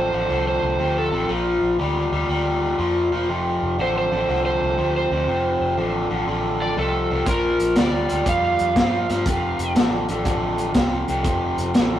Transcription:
Already playing: A1 C5
0.12 A1 F2 D3
0.28 C2 F2 D3
0.48 C5
0.62 C2
0.78 D2 F2 C3
0.98 A4
1.12 A1 F2 C3
1.28 A#1 A#2 F3
1.61 A#1
1.78 D2 A#2 G3
2.11 D2 A#2 G3
2.28 D2 A#2 G3
2.78 F2 A#2 F3
3.11 E1 A#2 F3
3.28 F1 F2 C3
3.62 F1
3.78 A1 F2 D3 C5
3.98 C5
4.12 A1 F2 D3
4.27 C2 F2 D3
4.46 C5
4.61 C2
4.77 D2 F2 C3
4.97 C5
5.10 D2 F2 C3
5.27 F1 F2 C3
5.60 F1
5.76 A1 F2 D3
6.09 A1 F2 D3
6.26 A1 F2 D3
6.62 D5
6.76 C2 F2 C3 A4
7.10 C2 F2 C3
7.26 A#1 A#2 F3 A#4, kick, closed hi-hat
7.60 A#1, closed hi-hat
7.76 D2 A#2 G3 D5, snare, closed hi-hat
8.09 D2 A#2 G3, closed hi-hat
8.26 F2 A#2 G3 F5, kick, closed hi-hat
8.59 F2, closed hi-hat
8.76 G2 A#2 F3, kick, snare, closed hi-hat
9.09 G2 A#2 F3, snare, closed hi-hat
9.26 F1 F2 C3, kick, closed hi-hat
9.59 F1, closed hi-hat
9.75 A1 F2 D3, snare, closed hi-hat
10.09 A1 F2 D3, closed hi-hat
10.25 A1 F2 D3, kick, closed hi-hat
10.58 closed hi-hat
10.74 C2 F2 C3, kick, snare, closed hi-hat
11.08 C2 F2 C3, closed hi-hat
11.23 F1 F2 C3, kick, closed hi-hat
11.57 F1, closed hi-hat
11.74 A1 F2 D3, snare, closed hi-hat

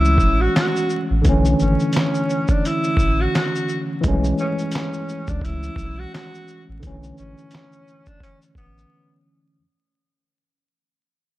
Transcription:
Already playing: C#2 E3 G#3 A3 C#4 E4
0.05 shaker
0.18 A1, kick, shaker
0.41 F#4
0.56 F#4, snare, clap, closed hi-hat, shaker
0.76 shaker
0.90 shaker
1.10 A1
1.22 D3 E3, kick, closed hi-hat, shaker
1.26 B1 A3 C#4
1.45 shaker
1.59 G#1 C#4, shaker
1.80 shaker
1.93 snare, closed hi-hat, shaker
1.97 clap
2.14 shaker
2.30 shaker
2.48 D4, kick, shaker
2.65 E4, closed hi-hat, shaker
2.84 shaker
2.97 A1, kick, shaker
3.21 F#4
3.35 F#4, snare, clap, closed hi-hat, shaker
3.55 shaker
3.69 shaker
4.01 B1 E3 G#3, kick, closed hi-hat, shaker
4.06 A3 C#4
4.24 shaker
4.38 C#4, shaker
4.59 shaker
4.72 snare, closed hi-hat, shaker
4.76 clap
4.93 shaker
5.09 shaker
5.27 C#2 D4, kick, shaker
5.41 E4, kick, closed hi-hat, shaker
5.63 shaker
5.76 B1, kick, shaker
5.99 F#4
6.14 F#4, snare, clap, closed hi-hat, shaker
6.35 shaker
6.48 shaker
6.69 A1
6.80 D3 E3, kick, closed hi-hat, shaker
6.84 B1 A3 C#4
7.03 shaker
7.18 G#1 C#4, shaker
7.38 shaker
7.51 snare, closed hi-hat, shaker
7.55 clap
7.72 shaker
7.88 shaker
8.06 D4, kick, shaker
8.20 C#4, kick, closed hi-hat, shaker
8.42 shaker
8.55 A1 B3, kick, shaker
8.78 shaker

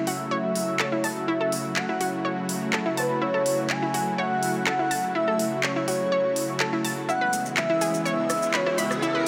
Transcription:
Already playing: C#3 F#3 A3 E4 F#4 E5
0.07 F#1 F#4, open hi-hat
0.20 F#1
0.31 C#5 E5
0.44 F#1
0.55 F#1, open hi-hat
0.68 F#1
0.79 A4 C#5, clap
0.92 F#1 E4
1.04 F#1 E5 A5, open hi-hat
1.16 F#1
1.28 E4 E5
1.41 F#1 A4
1.52 F#1, open hi-hat
1.65 F#1
1.76 F#5, clap
1.89 F#1 E4
2.01 F#1 F#4, open hi-hat
2.13 F#1
2.25 C#5
2.38 F#1
2.49 F#1, open hi-hat
2.62 F#1
2.73 A4, clap
2.86 F#1 E4
2.97 F#1 B4 A5, open hi-hat
3.10 F#1
3.22 E4 C#5
3.34 F#1 A4
3.46 F#1, open hi-hat
3.58 F#1
3.70 G#5, clap
3.82 F#1 E4
3.94 F#1 F#4, open hi-hat
4.07 F#1
4.18 C#5 F#5
4.31 F#1
4.43 F#1, open hi-hat
4.55 F#1
4.66 A4 F#5, clap
4.79 F#1 E4
4.91 F#1 A5, open hi-hat
5.04 F#1
5.15 E4 E5
5.28 F#1 A4
5.39 F#1, open hi-hat
5.52 F#1
5.63 C#5, clap
5.76 F#1 E4
5.88 F#1 F#4 C#5, open hi-hat
6.00 F#1
6.12 C#5
6.25 F#1
6.36 F#1, open hi-hat
6.49 F#1
6.60 A4, clap
6.73 E4
6.84 F#1 A5, open hi-hat
6.97 F#1
7.08 E3 G#3 B3 E4 F#5, riser, shaker
7.21 F#1 B4
7.33 F#1, open hi-hat, shaker
7.45 F#1, shaker
7.57 E5, clap, shaker
7.70 F#1 E4
7.81 F#1 G#4, open hi-hat, shaker
7.94 F#1, shaker
8.05 C#5 E5, shaker
8.18 F#1
8.30 F#1, cross-stick, open hi-hat, shaker
8.42 F#1, shaker
8.54 B4 C#5, clap, shaker
8.66 F#1 E4, cross-stick
8.78 F#1 E5 B5, open hi-hat, shaker
8.91 F#1, cross-stick, shaker
9.02 E4 E5, shaker
9.15 F#1 B4

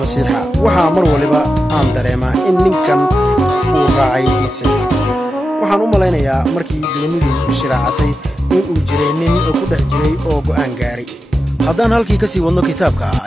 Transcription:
0.03 B3, kick, closed hi-hat
0.17 B1, closed hi-hat
0.29 snare
0.42 muted picked electric bass stroke, closed hi-hat
0.54 D#2 C#4, kick, closed hi-hat
0.68 F#4 B4 D#5, closed hi-hat
0.80 D#4, closed hi-hat
0.94 D4, muted picked electric bass stroke, snare, closed hi-hat
1.05 B1 C#4 F#4 B4 F5, kick, closed hi-hat
1.19 D#4, closed hi-hat
1.33 snare
1.44 B1, closed hi-hat
1.56 A#1, kick, closed hi-hat
1.70 A1 F#4 B4 F5, closed hi-hat
1.83 G#1, kick, closed hi-hat
1.96 closed hi-hat
2.07 kick, closed hi-hat
2.21 C#2, closed hi-hat
2.34 F#4, snare
2.48 closed hi-hat
2.53 F#4
2.59 kick, closed hi-hat
2.69 D#4 F5
2.73 F#4 B4, closed hi-hat
2.85 F#4, closed hi-hat
2.99 closed hi-hat
3.11 B1 F#4 G#4 B4 D#5, kick, closed hi-hat
3.25 closed hi-hat
3.37 F#1 F#4, snare
3.49 F#4 B4 D#5, closed hi-hat
3.62 A1 F#4, closed hi-hat
3.75 F#4 B4 D#5, closed hi-hat
3.86 G#1 F#4 B4 D#5, kick, snare, crash
3.90 D#4
4.14 F#4
4.27 G#1 F#4 B4 D#5, kick, snare
4.65 G#1 F#4 G#4 B4 D#5, kick, snare
4.79 F#4
4.90 G#1 D#4 F#4 B4 D#5, kick, snare, crash
5.06 B3
5.31 C#4
5.43 D#4
5.93 B1, kick, closed hi-hat
6.07 snare, closed hi-hat
6.18 kick, closed hi-hat
6.33 D#2, closed hi-hat
6.45 snare
6.58 closed hi-hat
6.70 kick, closed hi-hat
6.83 D#4 A#4 D#5, closed hi-hat
6.96 closed hi-hat
7.10 snare, closed hi-hat
7.21 C#2 D#4 A#4 C#5, kick, closed hi-hat
7.36 closed hi-hat
7.47 A#1, snare
7.60 D#4 A#4 C#5, closed hi-hat
7.72 C2, closed hi-hat
7.86 D#4 A#4 C#5, closed hi-hat
7.98 B1, kick, closed hi-hat
8.12 closed hi-hat
8.24 kick, closed hi-hat
8.38 C#2, closed hi-hat
8.51 snare
8.64 muted picked electric bass stroke, closed hi-hat
8.76 F#1, kick, closed hi-hat
8.89 D#4 A#4 C#5, closed hi-hat
9.01 closed hi-hat
9.16 snare, closed hi-hat
9.27 A#1 D#4 A#4 D#5, kick, closed hi-hat
9.41 closed hi-hat
9.54 snare
9.66 A#1, closed hi-hat
9.78 C#2, kick, closed hi-hat
9.92 C2 D#4 A#4 D#5, closed hi-hat
10.04 B1, kick, closed hi-hat
10.19 snare, closed hi-hat
10.30 kick, closed hi-hat
10.44 D#2, closed hi-hat
10.57 snare
10.70 closed hi-hat
10.82 kick, closed hi-hat
10.96 closed hi-hat
11.07 closed hi-hat
11.22 closed hi-hat
11.33 C#2, kick, closed hi-hat
11.47 closed hi-hat
11.59 A#1, snare
11.72 closed hi-hat
11.84 C2, closed hi-hat
11.98 closed hi-hat
12.10 B1, kick, closed hi-hat
12.24 snare, closed hi-hat
12.35 kick, closed hi-hat
12.49 C#2, closed hi-hat
12.62 snare
12.75 muted picked electric bass stroke, closed hi-hat
12.87 F#1, kick, closed hi-hat
13.01 closed hi-hat
13.13 B2, kick, closed hi-hat

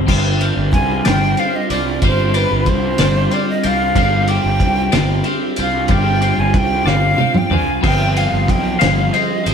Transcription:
0.07 G1 G3 C4 D4 F4 C5 D5, kick, crash
0.39 F4 C5 D5, ride
0.57 G1
0.72 C2 G#5, kick, ride
1.05 G1 G3 C4 F4 C5 D5 G5, snare, ride
1.37 C4 F4 C5 D5 F5, ride
1.56 D#5
1.70 C2 C5 D5, ride
1.74 F4
2.02 G1 G3 C4 F4 C5 D5, kick, ride
2.06 C5
2.34 F4 B4 C5 D5, ride
2.51 G1
2.66 C2 C5, kick, ride
2.98 G1 F4 C5 D5, snare, ride
3.02 G3 C4
3.31 C4 F4 C5 D5, ride
3.50 D#5
3.63 C2 F4 C5 D5 F5, ride
3.95 G1 G3 C4 F4 C5 D5, kick, ride
4.27 C5 D5 G5, ride
4.32 F4
4.44 G1
4.60 C2, kick, ride
4.92 G1 G3 C4 F4 C5 D5, snare, ride
5.24 C4 F4 C5 D5, ride
5.56 C2 F4 C5 D5, ride
5.61 F5
5.88 G1 G3 C4 F4 C5 D5, kick, ride
5.93 G5
6.21 F4 C5 D5, ride
6.38 G1 G#5
6.53 C2 G5, kick, ride
6.85 G1 G3 C4 F4 C5 D5 F5, snare
7.17 C4 F4 C5 D5, high tom
7.34 G5, mid tom
7.50 C2 F4 C5 D5 G#5, mid tom
7.81 G1 F3 G3 C4 G#4 C5 F5, kick, crash
7.85 G5
8.13 G#4 C5 F5, ride
8.32 G1
8.48 B1 G5, kick, ride
8.79 G1 G3 C4 G#4 C5 F5, snare, ride
9.11 C4 G#4 C5 D#5 F5, ride
9.44 G#1 G#4 C5 F5, ride

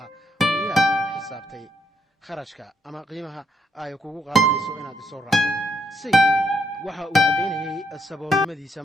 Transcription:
Already playing: C5 D5
0.41 D5
0.76 G5
4.36 C6
5.32 G#5
6.13 G5
7.15 G5
8.32 G4

